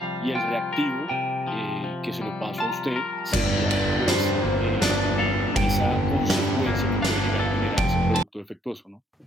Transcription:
0.00 0.73 C3 soft
0.00 1.46 F3 soft
0.00 1.85 G3 soft
0.00 0.35 F5 soft
0.35 2.22 F4 soft
0.35 1.08 G5 soft
0.73 2.59 A#4 soft
1.09 2.97 C3 soft
1.09 1.81 G5 soft
1.48 1.83 F3 soft
1.84 3.33 F3 soft
2.21 3.33 G3 soft
2.58 3.33 F4 soft
2.58 3.13 A#5 medium
2.96 3.33 A#4 soft
3.13 3.36 A5 medium
3.32 3.97 G1 medium
3.32 5.18 G2 medium
3.32 7.74 G3 medium
3.32 7.74 A#3 medium
3.32 7.74 D4 medium
3.32 8.23 A4 medium
3.32 3.71 D5 medium
3.32 kick medium
3.32 crash medium
3.69 5.56 D3 soft
3.69 4.08 D5 medium
3.69 ride soft
4.07 4.39 G2 medium
4.07 5.93 G3 soft
4.07 4.82 C5 medium
4.07 snare medium
4.07 ride soft
4.42 4.76 G1 medium
4.42 6.29 A#3 soft
4.81 5.45 G1 medium
4.81 6.67 D4 medium
4.81 5.21 D5 medium
4.81 snare medium
4.81 ride soft
5.18 7.39 A4 medium
5.18 5.56 F5 medium
5.55 6.19 G1 medium
5.55 7.41 G2 medium
5.55 7.01 G5 medium
5.55 kick medium
5.55 ride soft
5.91 7.77 D3 soft
6.29 6.61 G2 medium
6.29 7.77 G3 soft
6.29 snare medium
6.29 ride soft
6.66 6.98 G1 medium
6.66 7.78 A#3 medium
7.02 7.67 G1 medium
7.02 7.77 D4 medium
7.02 7.77 F5 medium
7.02 snare medium
7.02 ride soft
7.40 8.23 A4 medium
7.77 8.23 F1 medium
7.77 8.23 F3 medium
7.77 8.16 G5 medium
7.77 kick medium
7.77 ride soft
8.14 8.23 C4 medium
8.14 8.23 A5 medium
8.14 ride soft

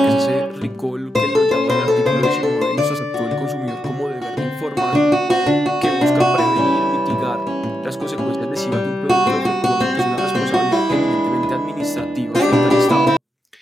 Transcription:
0.00 1.52 G3 soft
0.00 0.43 C#4 loud
0.07 0.57 A2 medium
0.61 1.12 A2 medium
1.15 1.65 A2 medium
1.15 1.33 C5 loud
1.35 1.52 A4 medium
1.51 2.22 C#4 soft
1.51 1.68 C5 medium
1.69 2.05 B2 medium
1.69 1.87 C5 loud
1.88 2.05 A4 medium
2.05 2.23 C#3 medium
2.05 2.22 C5 medium
2.23 2.74 D3 medium
2.23 4.38 D4 medium
2.23 2.43 F#4 medium
2.23 2.41 C5 loud
2.43 2.60 A4 medium
2.61 2.78 C5 medium
2.77 3.28 D3 medium
2.77 4.40 D5 loud
3.14 3.66 F#4 soft
3.31 3.82 D3 medium
3.68 3.84 F#4 soft
3.84 4.35 D3 medium
3.84 4.20 F#4 soft
4.21 4.37 F#4 soft
4.37 4.89 D3 medium
4.37 4.93 C4 medium
4.77 4.94 F#4 loud
4.93 5.44 D3 medium
4.93 5.12 D4 loud
5.12 5.29 F#4 medium
5.30 5.46 C4 medium
5.30 5.48 F#4 loud
5.46 5.98 D3 medium
5.46 5.65 D4 medium
5.66 5.82 F#4 medium
5.83 6.01 C4 soft
5.83 6.02 F#4 loud
6.01 6.38 C3 medium
6.01 6.20 D4 loud
6.20 6.38 F#4 loud
6.38 6.55 B2 medium
6.38 7.46 E4 loud
6.56 7.06 A2 medium
6.56 9.12 E3 medium
6.56 8.55 G3 medium
6.56 7.46 C#4 soft
7.10 7.60 A2 medium
7.47 8.18 C#4 medium
7.63 8.14 A2 medium
8.01 8.71 G4 soft
8.18 8.69 A2 medium
8.18 8.70 C#4 soft
8.56 8.71 G3 soft
8.72 9.23 A2 medium
8.72 10.16 G3 medium
9.09 9.27 F#4 loud
9.26 9.77 A2 medium
9.26 9.45 C4 loud
9.45 9.63 F#4 medium
9.64 9.81 F#4 loud
9.80 10.31 A2 medium
9.80 9.98 C4 loud
9.99 10.16 F#4 medium
10.17 10.70 G3 soft
10.17 10.35 F#4 medium
10.34 10.85 A2 medium
10.34 10.53 C4 loud
10.54 10.72 F#4 loud
10.71 10.89 G3 soft
10.71 11.80 E4 loud
10.89 11.40 E2 medium
10.89 13.04 E3 medium
10.89 12.34 G#3 medium
10.89 11.80 D4 medium
11.43 11.93 E2 medium
11.80 12.33 D4 medium
11.98 12.48 E2 medium
12.34 13.04 G#3 soft
12.34 12.51 D4 medium
12.34 12.52 G4 loud
12.52 12.87 B2 medium
12.52 12.69 D4 medium
12.52 12.70 G4 medium
12.70 12.88 D4 medium
12.70 12.88 G4 loud
12.89 13.06 C#3 medium
12.89 13.06 B3 medium
12.89 13.06 E4 medium
13.06 13.17 D3 medium
13.06 13.17 C4 medium
13.06 13.17 E4 loud

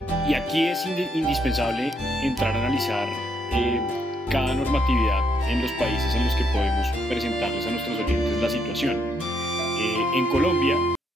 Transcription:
0.00 0.11 D4 medium
0.00 0.85 G4 medium
0.00 2.00 B4 medium
0.08 0.38 E1 medium
0.08 0.46 E2 medium
0.08 0.47 B2 medium
0.08 0.47 E3 medium
0.08 0.47 G3 medium
0.08 0.46 D4 medium
0.08 1.22 G4 medium
0.08 0.45 G4 medium
0.08 0.49 D5 medium
0.46 0.83 E3 soft
0.46 0.84 G3 soft
0.46 0.85 D4 soft
0.46 1.61 E4 medium
0.46 0.85 G4 soft
0.46 0.87 G5 medium
0.84 1.23 E3 medium
0.84 1.22 G3 medium
0.84 1.99 D4 medium
0.84 1.21 D4 medium
0.84 1.21 G4 medium
0.84 1.22 A5 medium
1.22 1.52 B1 loud
1.22 1.62 E2 soft
1.22 1.62 B2 soft
1.22 1.59 E3 medium
1.22 1.60 G3 soft
1.22 1.61 D4 medium
1.22 1.61 G4 medium
1.22 2.37 G4 medium
1.22 1.95 G5 medium
1.60 1.99 E3 medium
1.60 1.99 G3 medium
1.60 1.99 D4 medium
1.60 2.38 E4 medium
1.60 1.98 G4 medium
1.98 2.29 F1 medium
1.98 2.38 G3 soft
1.98 2.38 D4 medium
1.98 2.38 D4 soft
1.98 2.37 G4 medium
1.98 2.33 B4 medium
1.98 2.34 A5 medium
2.02 2.38 E3 soft
2.37 2.67 G1 medium
2.37 2.76 G2 medium
2.37 2.76 D3 medium
2.37 2.76 F3 medium
2.37 2.76 G3 medium
2.37 2.76 B3 medium
2.37 3.51 G4 medium
2.37 2.74 G4 medium
2.37 4.24 B5 medium
2.75 3.12 F3 soft
2.75 3.13 G3 soft
2.75 3.14 B3 soft
2.75 3.88 F4 medium
2.75 4.62 F4 medium
2.75 3.14 G4 soft
3.13 3.51 F3 medium
3.13 3.51 G3 medium
3.13 4.27 B3 medium
3.13 3.50 B3 medium
3.13 3.50 G4 medium
3.51 3.81 D2 loud
3.51 3.90 G2 medium
3.51 3.90 D3 medium
3.51 3.87 F3 medium
3.51 3.88 G3 medium
3.51 3.89 B3 medium
3.51 3.89 G4 medium
3.51 4.66 G4 medium
3.88 4.27 F3 medium
3.88 4.27 G3 medium
3.88 4.27 B3 medium
3.88 4.66 F4 medium
3.88 4.26 G4 medium
4.27 4.57 G1 medium
4.27 4.65 F3 soft
4.27 4.64 G3 soft
4.27 4.66 B3 medium
4.27 4.65 G4 medium
4.27 4.47 A4 medium
4.47 4.66 B4 medium
4.65 5.54 C2 medium
4.65 5.41 C3 medium
4.65 6.91 C3 medium
4.65 6.91 E3 medium
4.65 5.40 E3 medium
4.65 6.91 G3 medium
4.65 5.41 G3 medium
4.65 5.42 C4 medium
4.65 6.91 E4 medium
4.65 6.95 E4 loud
4.65 5.42 E4 medium
4.65 5.42 G4 medium
4.65 5.38 C6 medium
5.04 6.17 C5 medium
5.41 5.79 E3 medium
5.41 5.78 G3 medium
5.41 5.78 C4 medium
5.41 5.77 G4 medium
5.41 6.55 E5 medium
5.41 5.81 A#5 medium
5.78 6.93 C2 medium
5.78 6.56 C3 medium
5.78 6.56 E3 medium
5.78 6.55 G3 medium
5.78 6.54 C4 medium
5.78 6.94 E4 medium
5.78 6.52 G4 medium
5.78 6.57 A5 medium
6.18 6.94 C5 medium
6.54 6.93 G3 soft
6.54 6.93 C4 soft
6.54 6.92 G4 soft
6.54 6.94 E5 medium
6.54 6.93 G5 medium
6.92 7.82 D2 medium
6.92 9.18 D3 medium
6.92 7.66 D3 medium
6.92 10.95 F3 medium
6.92 9.18 A#3 medium
6.92 7.67 A#3 medium
6.92 9.22 D4 loud
6.92 7.68 D4 medium
6.92 9.18 F4 medium
6.92 8.07 F4 medium
6.92 7.70 F4 medium
6.92 8.01 F5 medium
7.32 8.44 D5 medium
7.67 8.06 D3 medium
7.67 8.07 A#3 medium
7.67 8.07 D4 medium
7.67 8.06 F4 medium
7.99 8.08 C5 medium
8.06 9.20 D2 medium
8.06 8.84 D3 medium
8.06 8.84 A#3 medium
8.06 8.83 D4 medium
8.06 8.82 F4 medium
8.06 9.21 F4 medium
8.06 8.92 D5 loud
8.46 9.21 D5 medium
8.82 9.21 A#3 soft
8.82 9.21 D4 medium
8.82 9.21 F4 medium
8.82 9.21 F5 medium
9.20 10.09 F2 medium
9.20 10.95 C3 medium
9.20 9.95 F3 medium
9.20 10.95 A3 medium
9.20 9.96 A3 medium
9.20 10.95 C4 medium
9.20 9.97 C4 medium
9.20 10.95 F4 loud
9.20 9.97 D6 loud
9.59 10.71 E5 medium
9.95 10.34 F3 medium
9.95 10.34 A3 medium
9.95 10.33 C4 medium
9.95 10.95 F5 medium
9.95 10.32 C6 loud
10.33 10.95 F2 loud
10.33 10.95 F3 medium
10.33 10.95 A3 medium
10.33 10.95 C4 medium
10.33 10.95 C6 loud
10.72 10.95 E5 medium

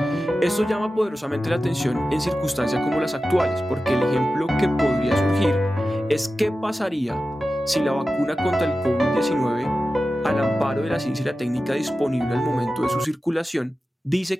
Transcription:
0.00 0.11 D3 medium
0.00 0.29 D5 medium
0.12 0.28 E3 medium
0.28 0.45 F#3 medium
0.28 0.59 B4 medium
0.46 0.62 G#3 medium
0.62 1.10 A3 medium
0.62 1.24 A4 medium
1.31 1.45 A2 medium
1.45 1.61 B2 medium
1.63 1.78 C#3 soft
1.80 1.95 D3 medium
1.95 2.58 D2 medium
1.95 2.24 A4 medium
2.27 2.46 C#5 medium
2.61 3.06 A3 soft
2.61 3.06 D4 soft
2.61 3.07 F#4 soft
2.61 2.76 D5 medium
2.76 2.92 F#5 medium
2.92 3.20 E5 medium
3.23 3.84 F#2 medium
3.23 3.39 F#5 medium
3.40 3.82 E5 medium
3.86 4.31 A3 soft
3.86 4.32 D4 medium
3.86 4.32 F#4 medium
3.86 4.01 D5 medium
4.01 4.17 B4 medium
4.15 4.35 A4 medium
4.49 5.10 D2 medium
4.49 5.09 A3 soft
4.49 5.09 D4 soft
4.49 5.09 F#4 soft
4.49 4.68 F#5 medium
4.79 5.08 E5 loud
5.11 5.75 G2 medium
5.11 5.73 B3 soft
5.11 5.73 D4 soft
5.11 5.74 G4 soft
5.11 5.41 D5 loud
5.44 5.64 B4 medium
5.77 6.41 A2 medium
5.77 6.16 C#5 medium
6.43 6.91 A3 soft
6.43 6.91 E4 soft
7.09 7.72 D2 soft
7.09 7.29 A4 medium
7.41 7.74 C#5 medium
7.74 8.21 F#3 soft
7.74 8.20 A3 soft
7.74 8.21 D4 soft
7.74 7.93 D5 medium
8.07 8.26 E5 medium
8.38 9.00 F#2 medium
8.38 8.54 F#5 medium
8.53 8.85 E5 medium
8.85 9.01 C#5 medium
9.00 9.46 F#3 soft
9.00 9.46 A3 soft
9.00 9.46 D4 medium
9.00 9.16 D5 medium
9.16 9.32 B4 medium
9.31 9.61 A4 medium
9.63 10.24 D2 medium
9.63 10.22 F#3 soft
9.63 10.22 A3 soft
9.63 10.23 D4 soft
9.63 9.94 A4 medium
9.95 10.26 B4 medium
10.27 10.89 A2 medium
10.27 10.87 G3 soft
10.27 10.87 A3 soft
10.27 10.88 C#4 soft
10.27 10.42 C#5 medium
10.43 10.91 E5 medium
10.90 11.54 D3 soft
10.90 11.84 D5 medium
11.56 12.03 F#3 soft
11.56 12.03 A3 soft
11.56 12.03 D4 soft
11.87 12.18 E4 soft
11.87 12.20 E5 medium
12.20 12.51 B2 medium
12.20 12.36 F#4 soft
12.20 12.37 F#5 medium
12.35 12.66 A4 medium
12.35 12.68 A5 medium
12.52 12.83 B3 soft
12.67 12.83 B4 soft
12.67 12.84 B5 medium
12.83 13.05 B2 soft
12.83 13.05 C#5 medium
12.83 13.03 C#6 medium

